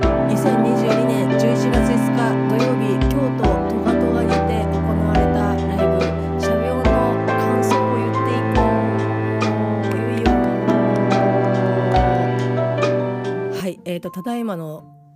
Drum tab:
HH |xxxxxxxx|xxxxxxxx|xxxxxxxx|xxxxxxxx|
SD |--r---r-|--r---r-|--r---r-|--r---r-|
BD |o---o--o|o---o---|o---o---|o---o---|